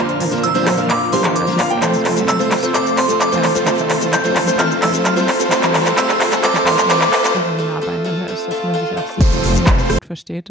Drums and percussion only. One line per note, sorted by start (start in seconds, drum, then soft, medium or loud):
0.09 closed hi-hat soft
0.20 open hi-hat loud
0.32 closed hi-hat soft
0.43 closed hi-hat medium
0.55 closed hi-hat soft
0.67 cross-stick medium
0.67 clap medium
0.67 open hi-hat loud
0.78 closed hi-hat soft
0.90 clap medium
0.90 closed hi-hat medium
1.13 open hi-hat loud
1.24 cross-stick medium
1.24 clap medium
1.24 closed hi-hat medium
1.36 closed hi-hat medium
1.59 clap medium
1.59 open hi-hat loud
1.70 closed hi-hat medium
1.82 clap medium
1.82 closed hi-hat medium
1.82 shaker medium
1.94 closed hi-hat soft
1.94 shaker soft
2.05 clap medium
2.05 open hi-hat loud
2.17 closed hi-hat medium
2.17 shaker medium
2.28 clap medium
2.28 closed hi-hat medium
2.28 shaker medium
2.40 shaker soft
2.51 clap medium
2.51 open hi-hat loud
2.63 closed hi-hat soft
2.63 shaker medium
2.74 clap medium
2.74 closed hi-hat medium
2.74 shaker medium
2.87 shaker soft
2.97 clap medium
2.97 open hi-hat loud
3.09 closed hi-hat medium
3.09 shaker medium
3.20 clap medium
3.20 closed hi-hat medium
3.20 shaker medium
3.33 shaker soft
3.43 clap medium
3.43 open hi-hat loud
3.55 closed hi-hat medium
3.55 shaker medium
3.67 clap medium
3.67 closed hi-hat medium
3.67 shaker medium
3.78 closed hi-hat soft
3.78 shaker soft
3.90 clap medium
3.90 open hi-hat loud
4.01 closed hi-hat medium
4.01 shaker medium
4.13 clap medium
4.13 closed hi-hat medium
4.13 shaker medium
4.25 shaker soft
4.36 clap medium
4.36 open hi-hat loud
4.47 closed hi-hat medium
4.47 shaker medium
4.59 clap medium
4.59 closed hi-hat medium
4.59 shaker medium
4.71 shaker soft
4.82 clap medium
4.82 open hi-hat loud
4.94 closed hi-hat medium
4.94 shaker medium
5.05 clap medium
5.05 closed hi-hat medium
5.05 shaker medium
5.17 shaker soft
5.28 clap medium
5.28 open hi-hat loud
5.40 closed hi-hat medium
5.40 shaker medium
5.51 clap loud
5.51 closed hi-hat medium
5.51 shaker medium
5.63 clap medium
5.63 closed hi-hat soft
5.63 shaker soft
5.74 clap medium
5.74 open hi-hat loud
5.86 clap medium
5.86 closed hi-hat medium
5.86 shaker medium
5.97 clap loud
5.97 closed hi-hat medium
5.97 shaker medium
6.09 clap medium
6.09 shaker soft
6.20 clap loud
6.20 open hi-hat loud
6.32 clap medium
6.32 closed hi-hat medium
6.32 shaker medium
6.44 clap loud
6.44 closed hi-hat medium
6.44 shaker medium
6.55 clap medium
6.55 shaker soft
6.67 clap loud
6.67 open hi-hat loud
6.78 clap medium
6.78 closed hi-hat medium
6.78 shaker medium
6.90 clap loud
6.90 closed hi-hat medium
6.90 shaker medium
7.01 clap medium
7.01 shaker soft
7.13 clap loud
7.13 open hi-hat loud
7.24 clap medium
7.24 closed hi-hat medium
7.24 shaker medium
8.97 high tom medium
9.09 mid tom medium
9.21 kick loud
9.21 closed hi-hat medium
9.21 crash loud
9.21 shaker medium
9.32 closed hi-hat soft
9.32 shaker soft
9.44 open hi-hat loud
9.55 closed hi-hat medium
9.55 shaker medium
9.67 kick loud
9.67 clap loud
9.67 closed hi-hat medium
9.67 shaker medium
9.79 shaker soft
9.90 cross-stick medium
9.90 open hi-hat loud